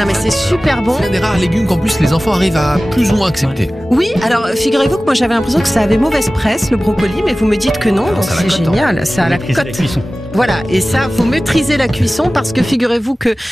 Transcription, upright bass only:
Already playing: A1
0.99 A1
2.04 A1
3.09 E2
4.86 F#1
5.39 E1
5.57 F#1
6.62 F#1
7.68 B1
8.74 F#1
10.48 A1
11.01 G#1
11.18 A1
12.25 A1

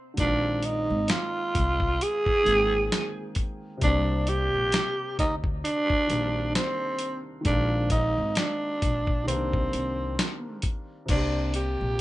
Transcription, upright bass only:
0.18 A#1
0.90 G#1
1.55 C2
2.46 G#1
3.82 C2
4.54 A#1
5.19 D2
6.10 A#1
7.46 A#1
8.18 G#1
8.83 A#1
9.28 C2
9.74 C2
11.09 C2
11.81 A#1

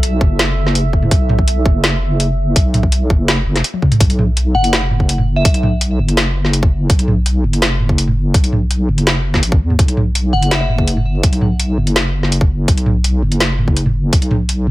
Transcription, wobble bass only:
Already playing: B1
0.21 F#1
1.11 B1
1.66 F#1
2.56 B1
3.10 F#1
3.46 F#1
4.00 B1
4.55 F#1
5.45 B1
5.99 F#1
6.90 B1
7.44 F#1
8.34 B1
8.89 F#1
9.43 A1
9.61 E2
9.79 B1
10.33 F#1
11.23 B1
11.78 F#1
12.68 B1
13.22 F#1
14.13 B1
14.67 F#1

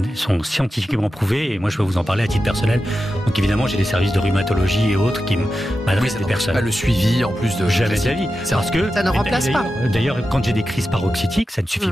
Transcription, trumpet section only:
2.29 G#4
2.86 D#5
3.14 B4
3.28 C#5
3.43 D#5
3.99 F5
4.56 D#5
5.40 C#5
5.69 B4
6.25 B4
6.54 A#4
6.67 G#4
6.82 C5
7.39 F5
7.96 F5
9.10 G#5
9.95 D#5
10.23 F5
10.80 F5
11.37 F5

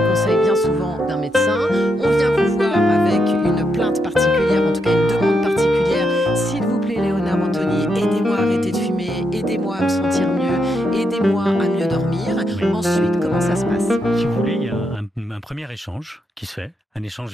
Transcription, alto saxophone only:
Already playing: C5
0.27 A4
1.34 C5
1.56 A#4
2.03 A#4
2.37 G4
2.60 G4
2.71 D#4 F4
3.10 D#4
4.16 C5
4.38 A#4
4.86 A#4
5.22 G4
5.45 G4
5.57 A#4
5.94 C5
6.97 G3
7.20 F3
7.54 D#3
7.89 G3
8.01 G#3
8.25 A#3
8.37 A#3
9.81 C#4
10.04 C#4
10.38 C4
10.75 A#3
11.12 A#3
11.24 G3
11.45 G3
11.80 E3
12.62 G3
12.84 F3
13.20 D#3
13.33 F3
13.56 G3
13.90 A#3
14.04 A#3

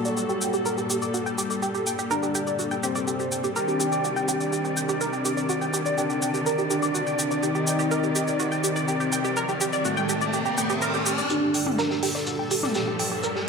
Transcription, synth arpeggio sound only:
0.05 D5
0.17 G4
0.29 G4
0.41 G5
0.54 G4
0.66 A#4
0.78 G4
0.90 G4
1.02 D5
1.14 F#4
1.26 G5
1.38 G4
1.50 D5
1.62 G4
1.75 G4
1.87 G5
1.99 G4
2.11 A#4
2.23 G4
2.35 G4
2.47 D5
2.59 F#4
2.71 G5
2.83 G4
2.95 D5
3.07 G4
3.20 G4
3.32 G5
3.44 G4
3.56 A#4
3.68 G4
3.80 G4
3.92 D5
4.04 F#4
4.16 G5
4.28 G4
4.40 D5
4.53 G4
4.65 G4
4.77 G5
4.89 G4
5.01 A#4
5.13 G4
5.25 G4
5.37 D5
5.49 F#4
5.61 G5
5.74 G4
5.86 D5
5.98 G4
6.10 G4
6.22 G5
6.34 G4
6.46 A#4
6.58 G4
6.70 G4
6.82 D5
6.95 F#4
7.07 G5
7.19 G4
7.31 D5
7.43 G4
7.55 G4
7.67 G5
7.79 G4
7.91 A#4
8.03 G4
8.15 G4
8.28 D5
8.40 F#4
8.52 G5
8.64 G4
8.76 D5
8.88 G4
9.00 G4
9.12 G5
9.25 G4
9.37 A#4
9.49 G4
9.61 G4
9.73 D5
9.85 F#4
9.97 G5
10.09 G4
10.21 D5
10.33 G4
10.46 G4
10.58 G5
10.70 G4
10.82 A#4
10.94 G4
11.06 G4
11.18 D5
11.30 G4
11.42 G4
11.54 G5
11.66 G4
11.79 A#4
11.91 G4
12.03 G4
12.15 D5
12.27 F#4
12.39 G5
12.51 G4
12.63 D5
12.75 G4
12.87 G4
12.99 G5
13.12 G4
13.24 A#4
13.36 G4

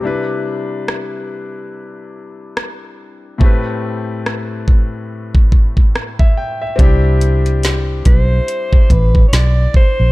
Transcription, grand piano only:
0.00 C3 G3 D4
0.05 E4 B4
3.38 A2 A3 C4
3.43 G4 B4
6.19 E5
6.37 G5
6.62 E5
6.76 G3 C4 D4
6.81 E4 G4

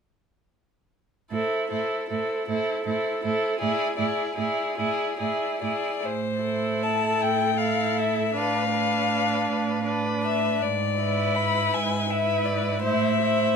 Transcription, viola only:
1.31 E4
1.71 E4
2.09 E4
2.48 E4
2.85 E4
3.23 E4
3.60 E4
3.97 E4
4.36 E4
4.77 E4
5.20 E4
5.63 E4
6.42 E4
7.58 E4
8.34 D4
8.72 D4
9.86 D4
11.01 E4
12.09 E4
12.84 E4
13.23 E4

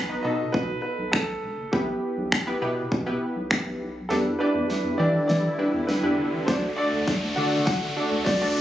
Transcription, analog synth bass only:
0.10 B1
0.25 B2
0.54 B2
0.99 B1
1.28 B1
1.43 E1
1.58 F#1
1.73 B1
2.17 B1
2.47 B1
2.62 B2
2.92 B2
3.36 B1
3.66 B1
3.81 B1
4.10 E2
4.55 E2
4.85 E2
4.99 E3
5.29 E3
5.74 E2
6.03 E2
6.18 G1
6.33 A1
6.48 D2
6.93 D2
7.22 D2
7.37 D3
7.67 D3
8.12 D2
8.41 D2
8.56 G1

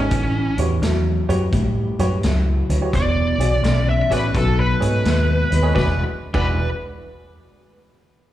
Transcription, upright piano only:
0.00 D#4 G#4 A4 C#5
0.59 F#4 G4 B4 C#5
1.29 F#4 G4 B4 C#5
1.99 F#4 G4 B4 C#5
2.70 B4 C#5
2.81 F#4 G4 B4 C#5
3.39 F#4 G#4 C#5 D5
4.10 F#4 G#4 C#5 D5
4.80 G#4 A4 C#5 D#5
5.50 C#5 D#5
5.62 G#4 A4 C#5 D#5
5.74 F#4 G#4 B4 D5
6.34 F#4 G#4 B4 D5

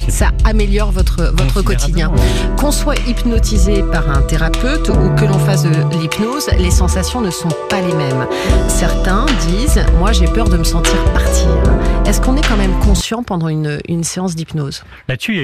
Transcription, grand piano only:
Already playing: G3 A3 C4 E4 F4
2.13 G3 B3
2.17 D4 E4
2.22 F#4
4.89 A3 B3
4.94 D4 E4
4.99 F#4
7.50 A4 D5
7.70 F#4 C#5
7.90 F#4 B4
8.10 E4 A4
8.29 C#4 F#4
8.44 G3 B3
8.49 D4 E4
8.54 F#4
10.86 F#4 B4
11.06 A4 D5
11.26 G4 C#5
11.46 F#4 B4
11.60 G3 G#3
11.65 C4 E4
11.69 A3 F4

